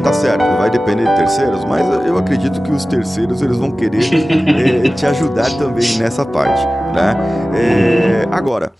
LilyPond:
<<
  \new Staff \with { instrumentName = "Grand piano" } { \time 3/4 \key fis \phrygian \tempo 4 = 84 << { d''8 fis''4 g''4 fis''8~ | fis''2~ fis''8 r8 | r4 fis''2 | g''8. fis''16 e''4. r8 | } \\ { <a' b'>8 <a' b'>4 <b' d''>4 <b' cis''>8~ | <b' cis''>2~ <b' cis''>8 r8 | r4 <b' cis''>2 | <cis'' e''>4 <g' cis''>4. r8 | } >> }
  \new Staff \with { instrumentName = "Grand piano" } { \time 3/4 \key fis \phrygian g,16 d16 b16 d'16 b16 g'16 d16 g'16 b16 d'16 b16 g'16 | fis,16 cis16 b16 cis'16 fis,16 cis16 fis16 ais,16 fis16 cis'16 cis16 ais'16 | fis,16 cis16 b16 cis'16 b16 fis'16 cis16 fis'16 b16 cis'16 b16 fis'16 | cis,16 cis16 e16 g16 e16 cis'16 cis16 e'16 e16 g16 e16 cis'16 | }
>>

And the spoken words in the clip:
Tá certo, vai depender de terceiros, mas eu acredito que os terceiros eles vão querer é, te ajudar também nessa parte né? É, agora,